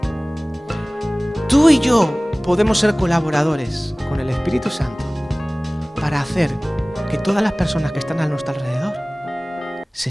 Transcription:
Already playing: tine electric piano G5
0.01 fingered electric bass D#2, tine electric piano D#3 D#4 G4 C#5, kick, closed hi-hat
0.10 tine electric piano G#4
0.37 flugelhorn G#4, closed hi-hat
0.54 closed hi-hat
0.67 fingered electric bass A1, tine electric piano A3 G#4 B4 C#5, cross-stick, closed hi-hat
0.86 closed hi-hat
1.01 fingered electric bass A1, closed hi-hat
1.20 closed hi-hat
1.33 fingered electric bass G#1, tine electric piano G#3 G4 A#4 C5, flugelhorn A#4, closed hi-hat
1.51 kick, closed hi-hat
1.66 fingered electric bass A#1, tine electric piano G#3 G4 A#4 D#5, closed hi-hat
1.85 closed hi-hat
2.01 cross-stick, closed hi-hat
2.33 fingered electric bass C2, flugelhorn F4, kick, closed hi-hat
2.51 closed hi-hat
2.65 fingered electric bass C#2, tine electric piano C#3 C4 F4 D#5, kick, closed hi-hat
2.99 kick, closed hi-hat
3.18 cross-stick, closed hi-hat
3.33 cross-stick, closed hi-hat
3.51 muted fingered electric bass stroke, closed hi-hat
3.65 fingered electric bass G#1, closed hi-hat
3.84 closed hi-hat
3.97 fingered electric bass F1, tine electric piano F3 C4 G#4 D#5, closed hi-hat
4.15 kick
4.30 fingered electric bass F1, tine electric piano F3 C4 G4 D#5, closed hi-hat
4.39 tine electric piano G#4
4.49 closed hi-hat
4.65 cross-stick, closed hi-hat
4.81 tine electric piano C6, kick, closed hi-hat
4.98 fingered electric bass C#2, tine electric piano A#5, open hi-hat
5.15 tine electric piano G#5, closed hi-hat
5.29 fingered electric bass D#2, tine electric piano D#3 D#4 G#4 C5, kick, closed hi-hat
5.40 tine electric piano C#5
5.49 closed hi-hat
5.64 flugelhorn G#4, closed hi-hat
5.82 cross-stick, closed hi-hat
5.95 fingered electric bass A1, tine electric piano A3 G#4 B4 C#5, cross-stick, closed hi-hat
6.15 muted fingered electric bass stroke
6.28 fingered electric bass A1, closed hi-hat
6.47 closed hi-hat
6.61 fingered electric bass G#1, tine electric piano G#3 G4 A#4 C5, flugelhorn A#4, closed hi-hat
6.79 kick
6.93 fingered electric bass A#1, tine electric piano G#3 G4 A#4 D5, flugelhorn D#5, closed hi-hat
7.04 tine electric piano D#5
7.12 closed hi-hat
7.28 cross-stick, closed hi-hat
7.61 fingered electric bass C2, kick, closed hi-hat
7.78 closed hi-hat
7.92 tine electric piano C3 C#3 F4 D#5, flugelhorn C#5
8.29 flugelhorn C#5
8.62 flugelhorn D#5
8.95 flugelhorn F5
9.24 tine electric piano F3 C4 G#4 D#5
9.58 tine electric piano F3 C4 G4 D#5
9.67 tine electric piano G#4

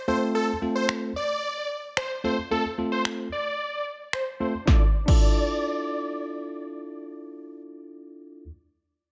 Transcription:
0.08 tine electric piano A3 C4 F4 A4, supersaw synth C5
0.35 supersaw synth A4
0.62 tine electric piano A3 C4 F4 A4
0.75 supersaw synth C5
0.89 finger snap
1.16 supersaw synth D5
1.97 supersaw synth C5, finger snap
2.24 tine electric piano A3 C4 F4 A4, supersaw synth C5
2.51 tine electric piano A3 C4 F4 A4, supersaw synth A4
2.78 tine electric piano A3 C4 F4 A4
2.92 supersaw synth C5
3.05 finger snap
3.32 supersaw synth D5
4.13 supersaw synth C5, finger snap
4.40 tine electric piano A3 C4 F4 A4, supersaw synth C5
4.66 tine electric piano D4 E4 F4 A4, supersaw synth D5, kick, snare
5.06 tine electric piano D4 E4 F4 A4, supersaw synth D5, kick, crash

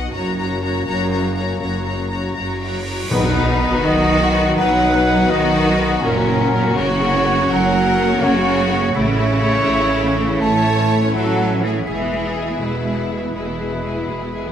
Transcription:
Already playing: french horn section B3 D#4, viola section F#4, violin section D#5 F#5
0.12 double bass section F#1, cello section F#2, french horn section A#3 C#4, viola section F#4, violin section C#5 A#5
0.36 viola section F#4, violin section C#5 A#5
0.62 viola section F#4, violin section C#5 A#5
0.86 double bass section F#1, cello section F#2, viola section F#4, violin section C#5 A#5
1.11 viola section F#4, violin section C#5 A#5
1.37 viola section F#4, violin section C#5 A#5
1.60 double bass section F#1, cello section F#2, viola section F#4, violin section C#5 A#5, cymbal swell
1.86 viola section F#4, violin section C#5 A#5
2.10 viola section F#4, violin section C#5 A#5
2.36 double bass section F#1, cello section F#2, viola section F#4, violin section C#5 A#5
2.60 viola section F#4, violin section C#5 A#5
2.85 viola section F#4, violin section C#5 A#5
3.10 double bass section B1, cello section B2, timpani B2, viola section D#3 D#4, french horn section F#3 D#4, violin section D#4 B4, pipe organ D#4 F#4 B4 F#5, trumpet section B4, sub drop
3.22 viola section F#3 B3, violin section F#4
3.35 viola section D#3 D#4, violin section B4
3.47 viola section F#3 B3, violin section F#4
3.59 viola section D#3 D#4, violin section B4
3.71 viola section F#3 B3, violin section F#4
3.82 double bass section B1, cello section D#3, viola section D#3 D#4, violin section F#4 B4, trumpet section D#5
3.95 viola section F#3 B3, violin section F#4
4.07 viola section D#3 D#4, violin section B4
4.20 viola section F#3 B3, violin section F#4
4.32 viola section D#3 D#4, violin section B4
4.44 viola section F#3 B3, violin section F#4
4.57 double bass section B1, viola section D#3 D#4, cello section F#3, violin section B4, trumpet section F#5
4.69 viola section F#3 B3, violin section F#4
4.81 viola section D#3 D#4, violin section B4
4.93 viola section F#3 B3, violin section F#4
5.05 viola section D#3 D#4, violin section B4
5.18 viola section F#3 B3, violin section F#4
5.30 double bass section B1, cello section D#3, viola section D#3 D#4, violin section F#4 B4, trumpet section D#5
5.42 viola section F#3 B3, violin section F#4
5.54 viola section D#3 D#4, violin section B4
5.67 viola section F#3 B3, violin section F#4
5.79 viola section D#3 D#4, violin section B4
5.90 viola section F#3 B3, violin section F#4
6.03 double bass section F#1, cello section A#2, french horn section F#3 C#4, viola section A#3 C#4, pipe organ C#4 C#5, violin section C#4 A#4, trumpet section A#4
6.16 viola section F#3 A#3, violin section F#4
6.28 viola section A#3 C#4, violin section A#4
6.40 viola section F#3 A#3, violin section F#4
6.52 viola section A#3 C#4, violin section A#4
6.63 viola section F#3 A#3, violin section F#4
6.76 double bass section F#1, cello section C#3, viola section A#3 C#4, violin section F#4 A#4, trumpet section C#5
6.89 viola section F#3 A#3, violin section F#4
7.00 viola section A#3 C#4, violin section A#4
7.13 viola section F#3 A#3, violin section F#4
7.24 viola section A#3 C#4, violin section A#4
7.36 viola section F#3 A#3, violin section F#4
7.48 double bass section F#1, cello section F#3, viola section A#3 C#4, violin section A#4, trumpet section F#5
7.61 viola section F#3 A#3, violin section F#4
7.74 viola section A#3 C#4, violin section A#4
7.86 viola section F#3 A#3, violin section F#4
7.97 viola section A#3 C#4, violin section A#4
8.09 viola section F#3 A#3, violin section F#4
8.21 double bass section F#1, cello section C#3, viola section A#3 C#4, violin section F#4 A#4, trumpet section C#5
8.34 viola section F#3 A#3, violin section F#4
8.47 viola section A#3 C#4, violin section A#4
8.58 viola section F#3 A#3, violin section F#4
8.70 viola section A#3 C#4, violin section A#4
8.82 viola section F#3 A#3, violin section F#4
8.94 double bass section A1, cello section C#3, french horn section E3 E4, viola section A3, violin section E4, pipe organ E4 A4 E5, trumpet section C#5
9.07 viola section E3 C#4, violin section C#4
9.19 viola section A3, violin section E4
9.31 viola section E3 C#4, violin section C#4
9.43 viola section A3, violin section E4
9.54 viola section E3 C#4, violin section C#4
9.66 double bass section A1, viola section A3, violin section E4
9.79 viola section E3 C#4, violin section C#4
9.91 viola section A3, violin section E4
10.04 viola section E3 C#4, violin section C#4
10.17 viola section A3, violin section E4
10.29 viola section E3 C#4, violin section C#4
10.40 double bass section A1, viola section A3, cello section A3, violin section E4 C#5, trumpet section A5
10.52 viola section E3 C#4, violin section C#4
10.64 viola section A3, violin section E4
10.77 viola section E3 C#4, violin section C#4
10.88 viola section A3, violin section E4
11.01 viola section E3 C#4, violin section C#4
11.13 double bass section A1, cello section F#3, viola section A3, violin section E4 A4, trumpet section F#5
11.26 viola section E3 C#4, violin section C#4
11.38 viola section A3, violin section E4
11.50 viola section E3 C#4, violin section C#4
11.62 cello section E3, viola section A3, violin section E4 G#4, trumpet section E5
11.74 viola section E3 C#4, violin section C#4
11.86 double bass section E1, cello section E3, french horn section G#3 E4, viola section G#3, violin section G#4, pipe organ G#4 E5, trumpet section E5
12.00 viola section E3 B3, violin section E4
12.12 viola section G#3, violin section G#4
12.24 viola section E3 B3, violin section E4
12.36 viola section G#3, violin section G#4
12.48 viola section E3 B3, violin section E4
12.60 double bass section E1, cello section B2, viola section G#3, violin section E4 G#4, trumpet section B4
12.72 viola section E3 B3, violin section E4
12.85 viola section G#3, violin section G#4
12.98 viola section E3 B3, violin section E4
13.10 viola section G#3, violin section G#4
13.23 viola section E3 B3, violin section E4
13.34 double bass section E1, cello section B2, viola section G#3, violin section E4 G#4, trumpet section B4
13.47 viola section E3 B3, violin section E4
13.59 viola section G#3, violin section G#4
13.72 viola section E3 B3, violin section E4
13.84 viola section G#3, violin section G#4
13.96 viola section E3 B3, violin section E4
14.08 double bass section E1, viola section G#3, violin section G#4
14.21 viola section E3 B3, violin section E4
14.33 viola section G#3, violin section G#4
14.46 viola section E3 B3, violin section E4

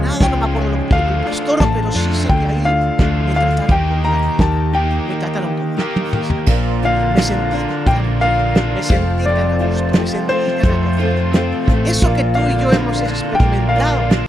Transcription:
Already playing: picked electric bass C#2, overdriven electric guitar C#3 F3 G#3 C#4 F4, steel-string acoustic guitar G#3 C#4 F4, accordion G#4 F5 C6, grand piano C#5
0.20 picked electric bass C#2, steel-string acoustic guitar C#3 F3 G#3 C#4 F4, grand piano G5, kick, snare, closed hi-hat
0.56 steel-string acoustic guitar G#3 C#4 F4, closed hi-hat
0.91 picked electric bass D2, steel-string acoustic guitar D3 F3 A3 D4 F4, accordion A4 F5 D6, grand piano F5, kick, closed hi-hat
1.25 steel-string acoustic guitar A3 D4 F4, closed hi-hat
1.59 picked electric bass A1, steel-string acoustic guitar D3 F3 A3 D4 F4, grand piano A5, kick, snare, closed hi-hat
1.93 picked electric bass F2, steel-string acoustic guitar A3 D4 F4, closed hi-hat
1.98 overdriven electric guitar D3
2.12 closed hi-hat
2.29 picked electric bass D2, steel-string acoustic guitar F3 A3 D4 F4, grand piano G5, kick, closed hi-hat
2.48 snare
2.64 steel-string acoustic guitar A3 D4 F4, grand piano F5, closed hi-hat
2.81 closed hi-hat
2.98 picked electric bass D2, steel-string acoustic guitar D3 F3 A3 D4 F4, kick, snare, closed hi-hat
3.34 steel-string acoustic guitar A3 D4 F4, grand piano F5, closed hi-hat
3.51 closed hi-hat
3.68 picked electric bass D#2, steel-string acoustic guitar D#3 A#3 G4, overdriven electric guitar D#4, accordion G4 D#5, grand piano G5, kick, closed hi-hat
4.04 steel-string acoustic guitar A#3 G4, grand piano A#5, closed hi-hat
4.22 closed hi-hat
4.38 picked electric bass D#2, steel-string acoustic guitar D#3 A#3 G4, grand piano A5, kick, snare, closed hi-hat
4.73 steel-string acoustic guitar A#3 G4, overdriven electric guitar D#4, grand piano G5, closed hi-hat
4.77 overdriven electric guitar D#3
4.90 closed hi-hat
5.07 steel-string acoustic guitar D#3 A#3 G4
5.41 steel-string acoustic guitar A#3 G4
5.76 steel-string acoustic guitar D#3 A#3 G4, overdriven electric guitar D#4, snare
5.96 high tom
6.13 steel-string acoustic guitar G4, mid tom
6.17 steel-string acoustic guitar A#3
6.30 floor tom
6.46 picked electric bass A#1, steel-string acoustic guitar A#2 F3 A#3 D4 F4, accordion F4 D5 A#5, reed electric piano A#4 D5 F5, kick, crash
6.83 overdriven electric guitar D3, steel-string acoustic guitar A#3 D4 F4, grand piano F5, closed hi-hat
6.99 closed hi-hat
7.16 steel-string acoustic guitar A#2 F3 A#3 D4 F4, overdriven electric guitar D3, snare, closed hi-hat
7.34 closed hi-hat
7.50 steel-string acoustic guitar A#3 D4 F4, closed hi-hat
7.68 snare, closed hi-hat
7.86 picked electric bass A#1, steel-string acoustic guitar F3 A#3 D4 F4, grand piano G5, kick, closed hi-hat
8.04 closed hi-hat
8.21 steel-string acoustic guitar A#3 D4 F4, reed electric piano A#4 D5 F5, grand piano F5, closed hi-hat
8.38 closed hi-hat
8.55 steel-string acoustic guitar A#2 F3 A#3 D4 F4, snare, closed hi-hat
8.89 picked electric bass F1, overdriven electric guitar F2, steel-string acoustic guitar C4 F4, accordion F4 C5 A5, reed electric piano A4 C5 F5, kick, crash
8.93 steel-string acoustic guitar F3 A3
9.26 steel-string acoustic guitar F2 C3 F3 A3 C4 F4, grand piano D5
9.41 closed hi-hat
9.59 overdriven electric guitar C3, steel-string acoustic guitar A3 C4 F4, closed hi-hat
9.63 steel-string acoustic guitar F3
9.77 closed hi-hat
9.93 steel-string acoustic guitar F2 C3 F3 A3 C4 F4, snare, closed hi-hat
10.11 closed hi-hat
10.28 steel-string acoustic guitar F3 A3 C4 F4, grand piano C5, closed hi-hat
10.47 snare
10.63 picked electric bass F2, steel-string acoustic guitar F3 A3 C4 F4, kick, closed hi-hat
10.98 steel-string acoustic guitar F3 A3 C4 F4, reed electric piano A4 C5 F5, closed hi-hat
11.16 closed hi-hat
11.33 steel-string acoustic guitar F2 C3 F3 A3 C4 F4, snare, closed hi-hat
11.52 closed hi-hat
11.68 picked electric bass A1, steel-string acoustic guitar F3 A3 C4 F4, kick, closed hi-hat
12.02 picked electric bass A#1, steel-string acoustic guitar A#2 F3 A#3 D4 F4, reed electric piano A#4 D5 F5, accordion D5 A#5, kick, closed hi-hat
12.35 overdriven electric guitar D3, steel-string acoustic guitar A#3 D4 F4, grand piano F5, closed hi-hat
12.54 closed hi-hat
12.71 steel-string acoustic guitar A#2 F3 A#3 D4 F4, overdriven electric guitar D3, snare, closed hi-hat
12.89 closed hi-hat
13.05 steel-string acoustic guitar A#3 D4 F4, closed hi-hat
13.22 closed hi-hat
13.35 grand piano G5
13.39 picked electric bass A#1, steel-string acoustic guitar F3 A#3 D4 F4, kick, closed hi-hat
13.58 closed hi-hat
13.69 grand piano F5
13.75 steel-string acoustic guitar A#3 D4 F4, reed electric piano A#4 D5 F5, closed hi-hat
13.92 closed hi-hat
14.09 steel-string acoustic guitar A#2 F3 A#3 D4 F4, snare, closed hi-hat

